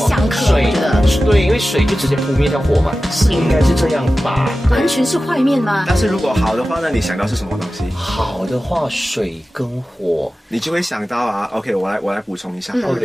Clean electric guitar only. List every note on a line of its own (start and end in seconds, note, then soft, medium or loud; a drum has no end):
0.18 0.29 C4 loud
0.36 muted clean electric guitar stroke soft
0.64 0.71 A#3 medium
0.93 1.00 G#3 medium
1.03 muted clean electric guitar stroke soft
1.21 1.28 C4 medium
1.32 1.43 C#4 medium
1.61 muted clean electric guitar stroke soft
1.79 1.85 G#3 medium
2.18 2.29 C4 medium
2.46 2.57 C4 medium
2.65 muted clean electric guitar stroke soft
2.93 3.00 A#3 medium
3.21 3.28 G#3 medium
3.32 muted clean electric guitar stroke soft
3.50 3.56 C4 medium
3.61 3.72 C4 loud
3.89 muted clean electric guitar stroke soft
4.07 4.14 C4 medium
4.47 4.58 A#3 medium
5.90 6.01 F4 loud
6.18 muted clean electric guitar stroke soft
6.36 6.43 D#4 medium
6.64 6.71 C4 medium
6.76 muted clean electric guitar stroke soft
6.94 7.00 A#3 medium
7.04 7.15 C4 medium
7.33 muted clean electric guitar stroke soft
7.51 7.58 D#4 medium
7.79 7.86 F4 medium
7.90 muted clean electric guitar stroke soft
8.08 8.15 G#3 medium
8.19 8.30 A#3 medium
8.37 muted clean electric guitar stroke soft
8.47 8.58 C#4 medium
8.94 9.00 C4 medium
9.05 muted clean electric guitar stroke soft
9.22 9.29 A#3 medium
9.50 9.57 C#4 medium
9.79 9.86 C4 medium
9.89 10.00 A#3 medium
10.18 muted clean electric guitar stroke soft
10.36 10.43 A#3 medium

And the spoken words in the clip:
理想可水我觉得。对，因为水就直接扑灭掉火嘛，是。应该是这样吧？完全是坏面吗？但是如果好的话呢，你想到是什么东西？好的话，水跟火，你就会想到啊，OK，我来我来补充一下，嗯。